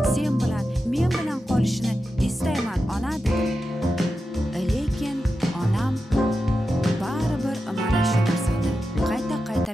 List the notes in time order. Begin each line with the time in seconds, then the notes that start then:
0.03 F1 B2 G3 A3 C5, kick, closed hi-hat, shaker
0.08 E4
0.23 closed hi-hat, shaker
0.39 F1, closed hi-hat, shaker
0.58 shaker
0.75 kick, closed hi-hat, shaker
0.95 E1, closed hi-hat, shaker
1.11 finger snap, cross-stick, closed hi-hat, shaker
1.30 shaker
1.47 F1 B2 G3 A3 E4, closed hi-hat, shaker
1.67 shaker
1.81 closed hi-hat, shaker
2.03 cross-stick, shaker
2.18 C2, kick, closed hi-hat
2.38 F2, shaker
2.43 cross-stick
2.55 finger snap, cross-stick, closed hi-hat, shaker
2.73 F1, kick, shaker
2.89 C#2, closed hi-hat, shaker
3.10 closed hi-hat, shaker
3.25 D2 D3 A3 E4, kick, crash, shaker
3.30 F4 C5
3.45 shaker
3.62 ride
3.82 F2, ride, shaker
3.98 finger snap, snare, ride, shaker
4.17 shaker
4.34 D2, ride, shaker
4.53 shaker
4.69 kick, ride, shaker
4.88 kick, shaker
4.92 snare
5.05 ride
5.25 kick, shaker
5.40 finger snap, snare, ride, shaker
5.60 A2, shaker
5.76 G#1, ride, shaker
5.96 shaker
6.10 A1 A2 A3 C#4, kick, ride, shaker
6.15 F4 G4 C5
6.32 shaker
6.48 kick, ride
6.68 F1, ride, shaker
6.84 finger snap, snare, ride, shaker
7.03 shaker
7.20 A#1, ride, shaker
7.39 shaker
7.54 ride, shaker
7.75 C#4 A4, snare, shaker
7.89 A1 A3 F4, kick, ride
8.11 A2 F3 C#4, snare, shaker
8.26 finger snap, snare, ride, shaker
8.46 A1, kick, shaker
8.62 C#2, ride, shaker
8.82 ride, shaker
8.96 D2 D3 A3 E4, kick, ride, shaker
9.01 F4 C5
9.17 shaker
9.33 ride
9.53 F2, shaker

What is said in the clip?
sen bilan men bilan qolishini istayman ona dedim. Lekin onam baribir mana shu narsani qayta qayta